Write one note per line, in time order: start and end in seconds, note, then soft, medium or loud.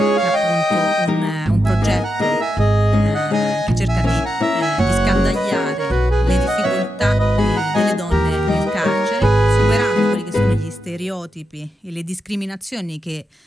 0.00 0.17 G#3 medium
0.00 0.17 C#4 medium
0.00 0.17 D#4 medium
0.00 0.17 F4 medium
0.00 0.17 G#4 loud
0.00 0.17 G#4 medium
0.00 0.17 C#5 loud
0.17 0.34 C#5 medium
0.17 0.35 F5 loud
0.33 1.05 D#5 loud
0.33 1.04 G5 loud
0.70 0.90 G3 medium
0.70 0.90 A#3 medium
0.70 0.90 D#4 medium
0.70 0.90 G4 medium
0.70 0.90 A#4 medium
1.07 1.27 G3 medium
1.07 1.27 A#3 medium
1.07 1.27 D#4 medium
1.07 1.27 G4 medium
1.07 1.28 A#4 medium
1.46 1.94 G#1 loud
1.65 1.82 E5 medium
1.65 1.84 G#5 medium
1.81 2.02 A#3 medium
1.81 2.02 B3 medium
1.81 2.02 D#4 medium
1.81 2.02 G#4 medium
1.81 2.02 A#4 medium
1.81 2.02 D#5 medium
1.85 2.04 G#5 medium
2.04 2.20 F#5 medium
2.04 2.20 A#5 medium
2.19 2.39 A#3 medium
2.19 2.39 B3 medium
2.19 2.40 D#4 medium
2.19 2.39 G#4 medium
2.19 2.40 A#4 medium
2.19 2.39 D#5 medium
2.19 2.41 A#5 loud
2.41 2.57 E5 medium
2.41 2.59 G#5 loud
2.57 3.05 G#1 loud
2.57 3.10 G#4 medium
2.57 3.14 D#5 medium
2.92 3.13 G#3 medium
2.92 3.13 C#4 medium
2.92 3.13 D#4 medium
2.92 3.13 G#4 medium
2.92 3.13 C#5 medium
3.15 3.31 D#5 medium
3.15 3.31 F#5 medium
3.30 3.50 G#3 medium
3.30 3.50 C#4 medium
3.30 3.50 D#4 medium
3.30 3.50 G#4 medium
3.30 3.50 C#5 medium
3.30 3.66 D#5 medium
3.30 3.66 G#5 loud
3.68 4.15 A#1 loud
3.89 4.04 E5 medium
3.89 4.05 G#5 medium
4.03 4.23 A#3 medium
4.03 4.23 C#4 medium
4.03 4.23 E4 medium
4.03 4.23 A#4 medium
4.03 4.23 C#5 medium
4.03 4.23 E5 medium
4.03 4.25 G#5 medium
4.25 4.41 F#5 medium
4.25 4.41 A#5 loud
4.40 4.60 A#3 medium
4.40 4.60 C#4 medium
4.40 4.60 E4 medium
4.40 4.60 A#4 medium
4.40 4.60 C#5 loud
4.40 4.59 E5 loud
4.40 4.62 A#5 loud
4.62 4.78 E5 medium
4.62 4.79 G#5 loud
4.78 5.27 F#1 loud
4.78 5.31 C#5 loud
4.78 5.31 F#5 loud
5.15 5.34 A#3 medium
5.15 5.34 C#4 medium
5.15 5.34 F#4 medium
5.15 5.34 G#4 medium
5.15 5.34 A#4 medium
5.35 5.52 B4 medium
5.35 5.53 D#5 medium
5.51 5.71 A#3 medium
5.51 5.72 C#4 medium
5.51 5.72 F#4 medium
5.51 5.72 G#4 medium
5.51 5.72 A#4 medium
5.51 5.64 A#4 medium
5.51 5.64 C#5 medium
5.66 5.77 C#5 medium
5.79 5.90 A#4 medium
5.79 5.91 C#5 medium
5.90 6.38 B1 medium
5.90 6.08 F#4 medium
5.90 6.09 B4 medium
6.11 6.27 G#4 medium
6.11 6.29 B4 medium
6.27 6.46 F#3 medium
6.27 6.46 B3 medium
6.27 6.46 C#4 medium
6.27 6.47 F#4 medium
6.27 6.47 B4 medium
6.27 6.46 C#5 medium
6.27 6.48 G#5 medium
6.47 6.64 D#5 medium
6.47 6.65 F#5 loud
6.64 6.84 F#3 medium
6.64 6.84 B3 medium
6.64 6.84 C#4 medium
6.64 6.84 F#4 medium
6.64 6.84 B4 medium
6.64 6.82 C#5 medium
6.64 6.82 E5 loud
7.00 7.50 G#1 loud
7.00 7.18 B4 medium
7.00 7.17 D#5 loud
7.19 7.37 B4 medium
7.19 7.38 D#5 medium
7.37 7.57 G#3 medium
7.37 7.57 B3 medium
7.37 7.57 D#4 medium
7.37 7.57 F#4 medium
7.37 7.57 G#4 medium
7.37 7.56 G#5 medium
7.37 7.57 B5 loud
7.56 7.74 F#5 medium
7.56 7.75 A#5 loud
7.74 7.94 G#3 medium
7.74 7.94 B3 medium
7.74 7.94 D#4 medium
7.74 7.94 F#4 medium
7.74 7.94 G#4 medium
7.74 7.92 D#5 medium
7.74 7.92 G#5 loud
8.11 8.59 D#2 loud
8.11 8.29 G4 medium
8.11 8.28 A#4 loud
8.30 8.47 G4 medium
8.30 8.48 A#4 medium
8.47 8.67 G3 medium
8.47 8.67 A#3 medium
8.47 8.67 D#4 medium
8.47 8.67 G4 medium
8.47 8.67 A#4 medium
8.47 8.64 D#5 medium
8.47 8.67 G5 loud
8.66 8.83 B4 medium
8.66 8.85 D#5 medium
8.83 9.04 G3 medium
8.83 9.04 A#3 medium
8.83 9.04 D#4 medium
8.83 9.04 G4 medium
8.83 9.19 A#4 medium
8.83 9.04 A#4 medium
8.83 9.22 C#5 loud
9.22 9.71 G#1 loud
9.22 10.13 G#4 medium
9.22 10.13 B4 loud
9.58 9.78 G#3 medium
9.58 9.78 B3 medium
9.58 9.78 D#4 medium
9.58 9.79 G#4 medium
9.58 9.79 B4 medium
9.96 10.16 G#3 medium
9.96 10.16 B3 medium
9.96 10.16 D#4 medium
9.96 10.17 G#4 medium
9.96 10.17 B4 medium
10.34 10.53 G#1 medium
10.34 10.52 B3 medium
10.34 10.52 D#4 medium
10.34 10.52 G#4 medium
10.34 10.52 B4 medium
10.34 10.53 B4 medium